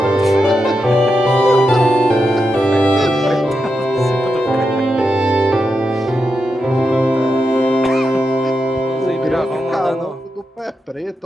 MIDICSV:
0, 0, Header, 1, 5, 480
1, 0, Start_track
1, 0, Key_signature, 0, "major"
1, 0, Tempo, 826446
1, 488, Time_signature, 3, 2, 24, 8
1, 974, Tempo, 865801
1, 1454, Tempo, 927357
1, 1934, Tempo, 995025
1, 2414, Tempo, 1050788
1, 2894, Tempo, 1119403
1, 5352, End_track
2, 0, Start_track
2, 0, Title_t, "Violin"
2, 0, Program_c, 0, 40
2, 0, Note_on_c, 0, 72, 88
2, 240, Note_off_c, 0, 72, 0
2, 257, Note_on_c, 0, 74, 85
2, 303, Note_off_c, 0, 74, 0
2, 375, Note_on_c, 0, 72, 74
2, 422, Note_off_c, 0, 72, 0
2, 495, Note_on_c, 0, 74, 88
2, 734, Note_on_c, 0, 83, 97
2, 742, Note_off_c, 0, 74, 0
2, 977, Note_on_c, 0, 81, 85
2, 985, Note_off_c, 0, 83, 0
2, 1210, Note_on_c, 0, 79, 74
2, 1218, Note_off_c, 0, 81, 0
2, 1455, Note_on_c, 0, 76, 88
2, 1463, Note_off_c, 0, 79, 0
2, 1812, Note_on_c, 0, 74, 67
2, 1820, Note_off_c, 0, 76, 0
2, 1928, Note_off_c, 0, 74, 0
2, 1931, Note_on_c, 0, 72, 76
2, 2875, Note_off_c, 0, 72, 0
2, 3375, Note_on_c, 0, 72, 73
2, 4772, Note_off_c, 0, 72, 0
2, 5352, End_track
3, 0, Start_track
3, 0, Title_t, "Violin"
3, 0, Program_c, 1, 40
3, 13, Note_on_c, 1, 69, 65
3, 483, Note_on_c, 1, 67, 76
3, 492, Note_off_c, 1, 69, 0
3, 972, Note_off_c, 1, 67, 0
3, 976, Note_on_c, 1, 65, 69
3, 1446, Note_off_c, 1, 65, 0
3, 1455, Note_on_c, 1, 67, 64
3, 1925, Note_off_c, 1, 67, 0
3, 1931, Note_on_c, 1, 64, 58
3, 2355, Note_off_c, 1, 64, 0
3, 2413, Note_on_c, 1, 60, 66
3, 2651, Note_on_c, 1, 69, 76
3, 2658, Note_off_c, 1, 60, 0
3, 2894, Note_on_c, 1, 67, 63
3, 2901, Note_off_c, 1, 69, 0
3, 3133, Note_on_c, 1, 65, 59
3, 3140, Note_off_c, 1, 67, 0
3, 3370, Note_off_c, 1, 65, 0
3, 3372, Note_on_c, 1, 64, 58
3, 4770, Note_off_c, 1, 64, 0
3, 5352, End_track
4, 0, Start_track
4, 0, Title_t, "Lute"
4, 0, Program_c, 2, 24
4, 15, Note_on_c, 2, 43, 49
4, 16, Note_on_c, 2, 57, 40
4, 17, Note_on_c, 2, 62, 41
4, 21, Note_on_c, 2, 65, 49
4, 227, Note_off_c, 2, 43, 0
4, 250, Note_on_c, 2, 45, 52
4, 465, Note_off_c, 2, 45, 0
4, 465, Note_off_c, 2, 57, 0
4, 466, Note_off_c, 2, 62, 0
4, 468, Note_off_c, 2, 65, 0
4, 487, Note_on_c, 2, 47, 51
4, 706, Note_off_c, 2, 47, 0
4, 725, Note_on_c, 2, 48, 46
4, 949, Note_off_c, 2, 48, 0
4, 975, Note_on_c, 2, 47, 55
4, 978, Note_on_c, 2, 62, 44
4, 980, Note_on_c, 2, 65, 49
4, 1190, Note_off_c, 2, 47, 0
4, 1210, Note_on_c, 2, 45, 55
4, 1431, Note_off_c, 2, 45, 0
4, 1434, Note_off_c, 2, 62, 0
4, 1434, Note_off_c, 2, 65, 0
4, 1455, Note_on_c, 2, 43, 50
4, 1456, Note_on_c, 2, 59, 36
4, 1458, Note_on_c, 2, 62, 38
4, 1462, Note_on_c, 2, 67, 34
4, 1669, Note_off_c, 2, 43, 0
4, 1690, Note_on_c, 2, 38, 48
4, 1914, Note_off_c, 2, 38, 0
4, 1914, Note_off_c, 2, 59, 0
4, 1915, Note_off_c, 2, 62, 0
4, 1917, Note_off_c, 2, 67, 0
4, 1936, Note_on_c, 2, 48, 46
4, 2153, Note_off_c, 2, 48, 0
4, 2175, Note_on_c, 2, 47, 50
4, 2397, Note_off_c, 2, 47, 0
4, 2417, Note_on_c, 2, 45, 45
4, 2417, Note_on_c, 2, 60, 42
4, 2419, Note_on_c, 2, 67, 40
4, 2420, Note_on_c, 2, 64, 39
4, 2634, Note_off_c, 2, 45, 0
4, 2649, Note_on_c, 2, 43, 47
4, 2875, Note_off_c, 2, 43, 0
4, 2877, Note_off_c, 2, 60, 0
4, 2879, Note_off_c, 2, 64, 0
4, 2879, Note_off_c, 2, 67, 0
4, 2896, Note_on_c, 2, 45, 47
4, 2897, Note_on_c, 2, 60, 37
4, 2898, Note_on_c, 2, 64, 37
4, 2900, Note_on_c, 2, 67, 38
4, 3116, Note_off_c, 2, 45, 0
4, 3134, Note_on_c, 2, 47, 52
4, 3356, Note_off_c, 2, 60, 0
4, 3357, Note_off_c, 2, 47, 0
4, 3357, Note_off_c, 2, 64, 0
4, 3358, Note_off_c, 2, 67, 0
4, 3376, Note_on_c, 2, 48, 48
4, 3406, Note_on_c, 2, 60, 51
4, 3436, Note_on_c, 2, 64, 52
4, 3466, Note_on_c, 2, 67, 54
4, 3495, Note_off_c, 2, 67, 0
4, 3497, Note_on_c, 2, 76, 49
4, 4773, Note_off_c, 2, 48, 0
4, 4804, Note_off_c, 2, 60, 0
4, 4833, Note_off_c, 2, 64, 0
4, 4894, Note_off_c, 2, 76, 0
4, 5352, End_track
5, 0, Start_track
5, 0, Title_t, "Bassoon"
5, 0, Program_c, 3, 70
5, 13, Note_on_c, 3, 43, 70
5, 245, Note_off_c, 3, 43, 0
5, 247, Note_on_c, 3, 45, 62
5, 416, Note_off_c, 3, 45, 0
5, 486, Note_on_c, 3, 47, 67
5, 731, Note_on_c, 3, 48, 61
5, 740, Note_off_c, 3, 47, 0
5, 970, Note_off_c, 3, 48, 0
5, 973, Note_on_c, 3, 47, 66
5, 1206, Note_off_c, 3, 47, 0
5, 1210, Note_on_c, 3, 45, 62
5, 1454, Note_on_c, 3, 43, 58
5, 1461, Note_off_c, 3, 45, 0
5, 1687, Note_off_c, 3, 43, 0
5, 1690, Note_on_c, 3, 38, 58
5, 1933, Note_on_c, 3, 48, 59
5, 1940, Note_off_c, 3, 38, 0
5, 2169, Note_on_c, 3, 47, 55
5, 2176, Note_off_c, 3, 48, 0
5, 2413, Note_on_c, 3, 45, 58
5, 2420, Note_off_c, 3, 47, 0
5, 2647, Note_off_c, 3, 45, 0
5, 2650, Note_on_c, 3, 43, 55
5, 2889, Note_off_c, 3, 43, 0
5, 2895, Note_on_c, 3, 45, 57
5, 3130, Note_on_c, 3, 47, 55
5, 3137, Note_off_c, 3, 45, 0
5, 3369, Note_off_c, 3, 47, 0
5, 3372, Note_on_c, 3, 48, 65
5, 4769, Note_off_c, 3, 48, 0
5, 5352, End_track
0, 0, End_of_file